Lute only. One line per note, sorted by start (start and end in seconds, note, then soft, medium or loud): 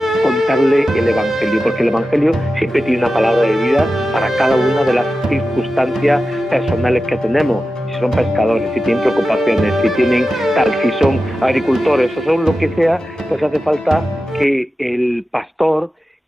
0.00 0.11 A3 medium
0.00 0.12 E4 medium
0.15 0.44 A3 medium
0.15 0.44 E4 loud
0.50 0.65 A3 medium
0.50 0.66 E4 medium
0.69 0.84 A3 medium
0.69 0.84 E4 medium
0.87 1.17 C3 medium
0.87 1.17 G3 medium
1.24 1.39 C3 medium
1.24 1.39 G3 medium
1.43 1.57 C3 medium
1.43 1.57 G3 medium
1.60 1.89 C3 medium
1.60 1.90 G3 medium
1.96 2.11 C3 medium
1.96 2.12 G3 medium
2.15 2.29 C3 medium
2.15 2.30 G3 medium
2.32 2.62 C3 loud
2.32 2.62 G3 loud
2.69 2.84 C3 medium
2.69 2.84 G3 medium
2.88 3.02 C3 medium
2.88 3.03 G3 medium
3.05 3.34 C3 medium
3.05 3.35 G3 loud
3.41 3.56 C3 medium
3.41 3.57 G3 medium
3.59 3.74 C3 medium
3.59 3.75 G3 medium
3.77 4.07 C3 medium
3.77 4.08 G3 medium
4.14 4.29 C3 medium
4.14 4.29 G3 medium
4.32 4.47 C3 medium
4.32 4.47 G3 medium
4.49 4.79 C3 loud
4.49 4.79 G3 loud
4.86 5.01 C3 medium
4.86 5.02 G3 medium
5.04 5.19 C3 medium
5.04 5.19 G3 medium
5.22 5.52 C3 medium
5.22 5.52 G3 loud
5.58 5.73 C3 medium
5.58 5.74 G3 medium
5.77 5.92 C3 medium
5.77 5.92 G3 medium
5.94 6.24 C3 loud
5.94 6.25 G3 loud
6.31 6.46 C3 medium
6.31 6.47 G3 medium
6.49 6.64 C3 medium
6.49 6.65 G3 medium
6.67 6.97 C3 medium
6.67 6.97 G3 loud
7.04 7.19 C3 medium
7.04 7.19 G3 loud
7.21 7.36 C3 medium
7.21 7.37 G3 medium
7.39 7.69 C3 loud
7.39 7.70 G3 loud
7.75 7.91 C3 medium
7.75 7.91 G3 medium
7.93 8.09 C3 loud
7.93 8.09 G3 loud
8.12 8.41 G3 loud
8.12 8.42 D4 loud
8.47 8.63 G3 medium
8.47 8.63 D4 medium
8.66 8.81 G3 medium
8.66 8.82 D4 medium
8.84 9.14 G3 medium
8.84 9.14 D4 loud
9.21 9.36 G3 medium
9.21 9.36 D4 medium
9.39 9.54 G3 medium
9.39 9.54 D4 medium
9.57 9.87 G3 medium
9.57 9.87 D4 medium
9.93 10.08 G3 medium
9.93 10.09 D4 medium
10.10 10.26 G3 medium
10.10 10.27 D4 medium
10.29 10.58 G3 medium
10.29 10.59 D4 loud
10.65 10.80 G3 medium
10.65 10.81 D4 medium
10.84 10.99 G3 medium
10.84 10.99 D4 medium
11.01 11.31 A3 medium
11.01 11.31 E4 loud
11.38 11.53 A3 medium
11.38 11.53 E4 medium
11.56 11.71 A3 medium
11.56 11.71 E4 medium
11.74 12.03 A3 medium
11.74 12.04 E4 loud
12.10 12.25 A3 medium
12.10 12.26 E4 medium
12.28 12.43 A3 medium
12.28 12.44 E4 medium
12.46 12.75 A3 medium
12.46 12.76 E4 loud
12.82 12.97 A3 medium
12.82 12.97 E4 loud
12.99 13.15 A3 medium
12.99 13.15 E4 medium
13.18 13.48 A3 loud
13.18 13.48 E4 loud
13.54 13.69 A3 medium
13.54 13.70 E4 medium
13.73 13.88 A3 loud
13.73 13.88 E4 loud
13.91 14.20 C3 loud
13.91 14.20 G3 loud
14.27 14.42 C3 medium
14.27 14.42 G3 medium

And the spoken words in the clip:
contarle el Evangelio, porque el Evangelio siempre tiene una palabra de vida para cada una de las circunstancias personales que tenemos. Si son pescadores, si tienen preocupaciones, si tienen tal, si son agricultores o son lo que sea, pues hace falta que el pastor